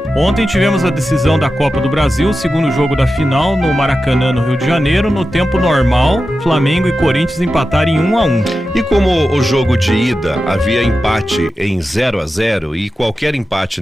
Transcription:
<<
  \new Staff \with { instrumentName = "Clarinet" } { \time 4/4 \tempo 4 = 125 e''8 f''8 des''8 c''8 des''8 c''8 c''8 des''8 | c''8 des''8 e''8 f''8 e''8 f''8 e''8 g''8 | e''8 f''8 des''8 c''8 des''8 r8 c''8 des''16 c''16~ | c''8 bes'16 aes'16 aes'16 bes'8 c''16 c''4. r8 |
e''8 f''8 des''8 c''8 des''8 c''8 c''8 des''8 | c''8 bes'8 aes'8 c''8 des''16. des''32 c''8 g'8 aes'8 | }
  \new Staff \with { instrumentName = "Accordion" } { \time 4/4 e''8 f''8 des''8 c''8 des''4 c''8 des''8 | c''8 des''8 e''8 f''8 e''8 f''8 e''8 g''8 | e''8 f''8 des''8 c''8 des''8 r8 c''8 des''16 c''16~ | c''8 bes'16 aes'16 aes'16 bes'8 c''16 c''4. r8 |
e''4 des''8 c''8 des''8 c''8 c''4 | c''8 bes'8 aes'8 c''8 des''4 g'8 aes'8 | }
  \new Staff \with { instrumentName = "Upright piano" } { \time 4/4 r8 <g c' e'>16 r8. <g c' e'>16 r8. <g c' g'>16 r8. <g c' g'>16 r16 | r8 <g c' e'>16 r8. <g c' e'>16 r8. <g c' e'>16 r8. <g c' e'>16 r16 | r8 <g c' g'>16 r8. <g c' g'>16 r8. <g c' e'>16 r8. <g c' e'>16 r16 | r8 <g c' e'>16 r8. <g c' g'>16 r8. <g c' e'>16 r8. <g c' e'>16 r16 |
r8 <aes c' f'>16 r8. <aes c' f'>16 r8. <aes c' g'>16 r8. <aes c' g'>16 r16 | r8 <aes c' aes'>16 r8. <aes c' g'>16 r8. <aes c' f'>16 r8. <aes c' aes'>16 r16 | }
  \new Staff \with { instrumentName = "Upright bass" } { \clef bass \time 4/4 c,4 c4 c,8 g,8 c,4 | c,4 c4 c,8 g,8 c,4 | c,4 c4 c,8 g,8 c,4 | c,4 c4 c,8 g,8 e,4 |
f,4 f4 f,8 c,8 f,4 | f,4 f4 f,8 c,8 f,4 | }
>>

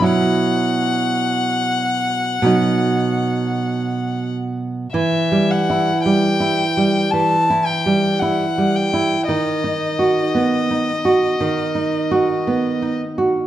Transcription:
<<
  \new Staff \with { instrumentName = "Violin" } { \time 4/4 \key b \phrygian \tempo 4 = 55 fis''2.~ fis''8 r8 | e''8 fis''8 g''4 a''8 g''8 fis''8 g''8 | dis''2.~ dis''8 r8 | }
  \new Staff \with { instrumentName = "Nylon-string guitar" } { \time 4/4 \key b \phrygian <b, fis e'>2 <b, fis dis'>2 | \tuplet 3/2 { e8 g8 e'8 g8 e'8 g8 e8 e'8 g8 e'8 g8 e'8 } | \tuplet 3/2 { dis8 dis'8 fis'8 b8 dis'8 fis'8 dis8 dis'8 fis'8 b8 dis'8 fis'8 } | }
>>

